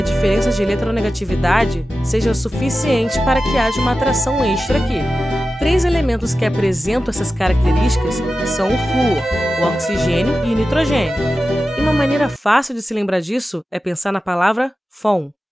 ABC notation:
X:1
M:4/4
L:1/8
Q:"Swing" 1/4=194
K:Em
V:1 name="Violin"
d4- d z3 | z8 | z c2 e a c'3 | c' a2 a2 g f g- |
g4- g z3 | z8 | z A2 B2 ^d3 | g g2 e4 e- |
e d2 c4 e- | e d2 ^d4 z |]
V:2 name="Accordion"
B4- B z3 | z8 | z A2 c e a3 | a e2 e2 e c e- |
e4- e z3 | z8 | z F2 F2 B3 | e e2 c4 B- |
B B2 A4 B- | B B2 B4 z |]
V:3 name="Steel-string acoustic guitar"
[E,G,DEB] z [E,G,DEB] z [E,G,DEB] z [E,G,DEB] z | [E,G,DEB] z [E,G,DEB] z [E,G,DEB] z [E,G,DEB] z | [E,G,CEA] z [E,G,CEA] z [E,G,CEA] z [E,G,CEA] z | [E,G,CEA] z [E,G,CEA] z [E,G,CEA] z [E,G,CEA] z |
[E,G,DEB] z [E,G,DEB] z [E,G,DEB] z [E,G,DEB] z | [E,G,DEB] z [E,G,DEB] z [E,G,DEB] z [E,G,DEB] z | [B,,F,A,^DFB] z [B,,F,A,DFB] z [B,,F,A,DFB] z [B,,F,A,DFB] z | [E,G,CEA] z [E,G,CEA] z [E,G,CEA] z [E,G,CEA] z |
[E,G,DEB] z [E,G,DEB] z [E,G,CEA] z [E,G,CEA] z | [E,G,DEB] z [E,G,DEB] z [B,,F,A,^DFB] z [B,,F,A,DFB] z |]
V:4 name="Steel-string acoustic guitar"
[E,B,DG] [B,DG] [E,B,DG] z [E,B,DG] z [E,B,DG] z | [E,B,DG] [B,DG] [E,B,DG] z [E,B,DG] z [E,B,DG] z | [E,G,CEA] [CEA] [E,G,CEA] z [E,G,CEA] z [E,G,CEA] z | [E,G,CEA] [CEA] [E,G,CEA] z [E,G,CEA] z [E,G,CEA] z |
[E,B,DG] [B,DG] [E,B,DG] z [E,B,DG] z [E,B,DG] z | [E,B,DG] [B,DG] [E,B,DG] z [E,B,DG] z [E,B,DG] z | [B,,F,A,^DF] [A,DF] [B,,F,A,DF] z [B,,F,A,DF] z [B,,F,A,DF] z | [E,G,CEA] [CEA] [E,G,CEA] z [E,G,CEA] z [E,G,CEA] z |
[E,B,DG] [B,DG] [E,B,DG] z [E,G,CEA] z [E,G,CEA] z | [E,B,DG] [B,DG] [E,B,DG] z [B,,F,A,^DF] z [B,,F,A,DF] z |]
V:5 name="Upright bass" clef=bass
E,,,4 B,,,4 | E,,,4 B,,,4 | A,,,4 E,,,4 | A,,,2 A,,,2 G,,,2 F,,,2 |
E,,,4 B,,,4 | E,,,4 G,,,2 A,,,2 | B,,,4 F,,,4 | A,,,4 E,,4 |
E,,,4 A,,,4 | E,,,4 B,,,4 |]